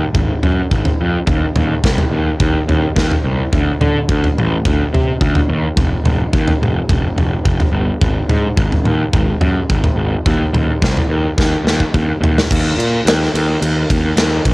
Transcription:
0.14 G#1, kick, floor tom
0.43 F#2, floor tom
0.71 G#1, kick
0.85 floor tom
1.01 F2
1.27 D#2, kick, floor tom
1.56 D#2, floor tom, mid tom
1.84 C2, kick, snare
1.98 floor tom
2.11 D#2
2.40 D#2, kick, floor tom
2.68 D#2, floor tom
2.96 D#2, kick, snare
3.11 floor tom
3.24 C2
3.53 D2, kick, floor tom
3.81 D3, floor tom, mid tom
4.09 D2, kick
4.24 floor tom
4.38 A1, mid tom
4.65 D2, kick, floor tom
4.94 C3, floor tom
5.21 D2, kick
5.35 floor tom
5.49 D#2
5.77 F1, kick, floor tom
6.04 F1, floor tom, mid tom
6.33 D#2, kick
6.48 floor tom
6.62 F1, mid tom
6.89 F1, kick, floor tom
7.16 F1, floor tom
7.45 F1, kick
7.60 floor tom
7.72 G1
8.01 G#1, kick, floor tom
8.29 G#2, floor tom, mid tom
8.57 G#1, kick
8.72 floor tom
8.85 D#2, mid tom
9.13 G#1, kick, floor tom
9.41 F#2, floor tom
9.70 G#1, kick
9.84 floor tom
9.96 G#1
10.26 D#2, kick, floor tom
10.53 D#2, floor tom, mid tom
10.82 C2, kick, snare
10.97 floor tom
11.09 D#2
11.38 D#2, kick, snare
11.65 D#2, snare
11.80 kick
11.94 D#2, kick
12.21 D#2, floor tom
12.38 snare
12.51 D#2, kick, crash
12.77 A#2, ride
13.05 D#2, snare, ride
13.23 snare
13.34 D#2, ride
13.62 D#2, ride
13.90 D#2, kick, ride
14.17 D#2, snare, ride
14.45 A#1, kick, ride

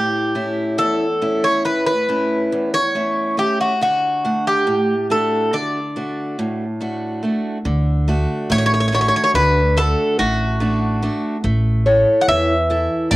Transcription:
Already playing: A2 G4
0.35 A3 C#4 E4
0.78 E2 A4
1.22 A3 C#4 E4
1.44 C#5
1.65 A2 B4
1.87 B4
2.09 A3 C#4 E4
2.52 E2
2.74 C#5
2.95 A3 C#4 E4
3.37 A3 C#4 E4 G4
3.61 F#4
3.81 D3 F#4
4.24 A3 D4 F#5
4.47 G4
4.67 A2
5.10 A3 D4 F#4 A4
5.53 D3 D5
5.96 A3 D4 F#4
6.39 A2
6.80 A3 D4 F#4
7.23 A3 D4 F#4
7.65 D2 D3
8.08 A3 D4 F#4
8.50 A1 A3 C#5
8.58 C#5
8.66 C#5
8.74 C#5
8.80 C#5
8.88 C#5
8.92 A3 D4 F#4 C#5
9.01 C#5
9.08 C#5
9.16 C#5
9.24 C#5
9.34 D2 D3 B4
9.77 A3 D4 F#4 A4
10.19 A1 A3 F#4
10.60 A3 D4 F#4
11.02 A3 D4 F#4
11.44 A1 A3
11.86 E4 A4 C#5
12.21 F#5
12.28 E2 E3 E5
12.70 E4 A4 E5
13.11 A1 A3 D5

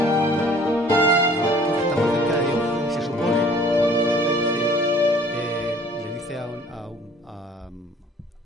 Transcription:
Already playing: D#3 G3 A#3 D#4 G4 A#4
0.01 G5
0.37 G3 A#3 D#4 A#4
0.65 A#3 D#4 A#4
0.89 F3 A3 C4 D#4 F4 A4 F5
1.42 F3 C4 D#4 A4 D5
1.80 C5
1.96 A#2 D3 F3 A#3 D4 A#4 D5
2.54 F3 A#3 D4 A#4
3.13 A#2
3.18 D3 F3 D5
3.22 A#3 F4 D5
3.30 D4 A#4

